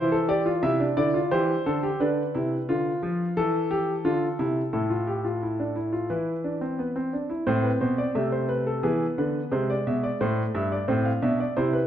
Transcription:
grand piano
Already playing: E3 E4 C5
0.12 A4
0.29 G4 D5
0.46 F4
0.63 C3 E4 E5
0.80 D4
0.97 D3 E4 D5
1.14 F4
1.31 E3 G4 C5
1.66 D3 A4
1.83 G4
2.00 D3 D4 B4
2.35 C3 E4
2.69 D3 F4
3.03 F3
3.37 E3 A4
3.71 G4
4.05 D3 F4
4.39 C3 E4
4.73 A2 E4 A4
4.90 F4
5.07 G4
5.25 F4
5.43 E4
5.59 D4
5.76 E4
5.92 F4
6.10 E3 E4 B4
6.44 D4
6.61 C4
6.79 B3
6.96 C4
7.13 D4
7.30 E4
7.47 A2 C4 C5
7.64 B4
7.81 B2 C5
7.98 D5
8.15 C3 A3 E5
8.32 C5
8.49 B4
8.67 A4
8.83 E3 B3 G#4
9.18 D3 B4
9.52 C3 G#3 C5
9.70 D5
9.87 B2 E5
10.03 D5
10.21 A2 A3 C5
10.55 G2 E5
10.72 D5
10.88 A2 C4 C5
11.05 F5
11.22 B2 D4 E5
11.40 D5
11.57 C3 E4 C5
11.73 B4

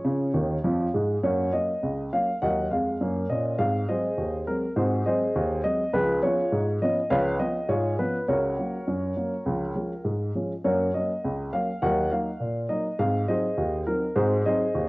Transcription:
upright piano
Already playing: G#4 C#5
0.05 C#3 F4
0.34 D#2 D#3
0.64 F2 F3
0.94 G#2 G#3
1.23 F#2 A#3 F#4 A#4 C#5
1.53 F#3 A#3 C#4 D#5
1.83 C#2
2.13 F#3 A#3 C#4 F5
2.42 D#2 F#3 A#4 D#5 F#5
2.71 F2 G#3 F5
3.01 F#2 A#3
3.30 A#2 C#4 D#5
3.59 G#2 C4 F5
3.89 F#3 G#3 C4 G#4 C5 D#5
4.17 D#2
4.47 F#3 G#3 C4 A#4
4.76 G#2 C4 F#4 G#4 C5
5.06 F#3 G#3 C4 G#4 C5 D#5
5.35 D#2
5.64 F#3 G#3 C4 D#5
5.93 C#2 F3 F4 G#4 B4
6.22 F3 B3 C#4 F4 G#4 C#5
6.52 G#2
6.82 F3 B3 C#4 D#5
7.10 C#2 F3 B4 C#5 F5
7.39 F3 B3 C#4 D#5
7.68 G#2 F4 G#4 C#5
7.99 F3 B3 C#4 B4
8.28 C#2 F#4 A#4 C#5
8.58 F#3 A#3 C#4
8.87 F#2
9.17 F#3 A#3 C#4
9.46 C#2 F3
9.76 F3 G#3 C#4
10.05 G#2
10.35 F3 G#3 C#4
10.64 F#2 A#3 F#4 A#4 C#5
10.94 F#3 A#3 C#4 D#5
11.25 C#2
11.53 F#3 A#3 C#4 F5
11.82 D#2 F#3 A#4 D#5 F#5
12.12 F#3 A#3 D#4 F5
12.40 A#2
12.69 F#3 A#3 D#4 D#5
12.99 G#2 C4 F5
13.28 F#3 C4 D#4 G#4 C5 D#5
13.58 D#2
13.87 F#3 C4 D#4 A#4
14.16 G#2 C4 F#4 G#4 C5
14.46 F#3 C4 D#4 G#4 C5 D#5
14.75 D#2

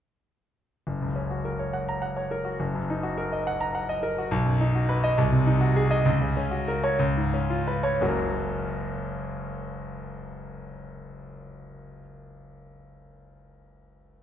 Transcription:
grand piano
0.87 F#1
1.02 C#2
1.16 C#4
1.31 F#4
1.45 A#4
1.59 C#5
1.73 F#5
1.88 A#5
2.02 F#5
2.17 C#5
2.31 A#4
2.45 F#4
2.60 F#1
2.75 F#2
2.90 D#4
3.03 F#4
3.18 A#4
3.32 D#5
3.47 F#5
3.60 A#5
3.75 F#5
3.89 D#5
4.03 A#4
4.18 F#4
4.31 B1
4.45 F#2
4.61 D#4
4.75 F#4
4.89 B4
5.04 D#5
5.18 C2
5.32 C3
5.47 D#4
5.61 F#4
5.76 G#4
5.91 D#5
6.05 C#2
6.21 C#3
6.37 C#4
6.51 F#4
6.68 A#4
6.84 C#5
6.99 C#2
7.17 G#2
7.34 C#4
7.50 F4
7.67 B4
7.83 C#5
8.01 F#1 C#2 F#3 A#3 C#4 F#4

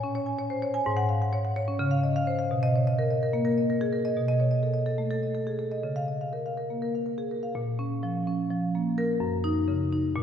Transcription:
marimba
Already playing: A#2 C#5
0.04 C#4
0.15 C#5
0.26 G#5
0.39 C#5
0.50 C5
0.62 C#5
0.74 G#5
0.86 G#2
0.97 F#5
1.09 F5
1.22 F#5
1.33 C#5
1.45 F#5
1.56 C#5
1.68 C#4
1.79 C#3
1.91 F5
2.03 D#5
2.16 F5
2.27 C5
2.39 F5
2.51 B2
2.63 D#5
2.76 C#5
2.87 D#5
2.99 A#4
3.11 D#5
3.23 A#4
3.33 A#3
3.45 A#4
3.58 D#5
3.70 A#4
3.81 G#4
3.93 A#4
4.05 D#5
4.17 B2
4.28 D#5
4.40 C#5
4.51 D#5
4.63 A4
4.74 D#5
4.86 A4
4.98 A3
5.11 A4
5.23 D#5
5.35 A4
5.47 G#4
5.59 A4
5.72 D#5
5.83 C#3
5.96 F5
6.08 D#5
6.21 F5
6.33 A#4
6.46 F5
6.58 A#4
6.70 A#3
6.82 A#4
6.95 F5
7.06 A#4
7.18 G#4
7.31 A#4
7.43 F5
7.55 A#2
7.79 C#4
8.03 F3
8.27 C#4
8.50 F3
8.75 A#3
8.98 A#4
9.20 F#2
9.44 D#4
9.68 C#3
9.92 D#4
10.16 A#2

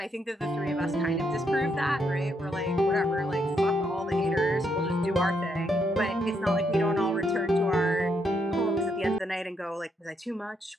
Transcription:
nylon-string guitar
0.41 D3 F4
0.67 D4
0.80 E3
0.94 F3 E4
1.07 E3
1.20 D3 F4
1.34 C3
1.47 D3 G4
1.61 E3
1.73 D3
1.86 C3
2.00 C#3 A4
2.40 D3
2.52 E3 A#4
2.66 F3
2.78 G3 G4
2.92 F3
3.04 E3
3.18 D3
3.32 C#3 A4
3.44 D3
3.57 F3 G4
3.84 F4
3.98 G3
4.12 F3 G4
4.24 E3
4.37 D3 A4
4.50 C3
4.64 D3 A#4
4.77 E3
4.90 F3
5.03 G3
5.16 F3 F4 C5
5.55 E3
5.69 F3 D5
5.81 G3
5.96 A3 C5
6.08 A#3
6.21 A3
6.34 G3
6.46 F3 D5
6.60 E3
6.74 E3 G4
6.97 A3 E4
7.23 G3 F4
7.49 F3 G4
7.73 E3 A4
8.00 F3
8.25 G3 E4 G4
8.53 E4
8.77 F4
9.04 A3 G4

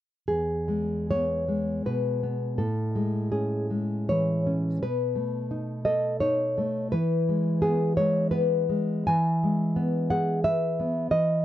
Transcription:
nylon-string guitar
0.28 E2 G#4
0.68 G#3
1.11 B3 C#5
1.48 G#3
1.86 B2 B4
2.23 B3
2.58 A2 A4
2.95 G#3
3.31 C#4 G#4
3.70 G#3
4.09 E3 C#5
4.47 C#4
4.83 B2 B4
5.15 A3
5.51 D#4
5.85 A4 D#5
6.20 D#4 C#5
6.58 A3
6.92 E3 B4
7.29 G#3
7.62 B3 G#4
7.97 G#3 C#5
8.31 B3 B4
8.69 G#3
9.07 E3 G#5
9.43 G#3
9.76 B3
10.10 G#4 F#5
10.44 B4 E5
10.80 B3
11.11 E3 D#5

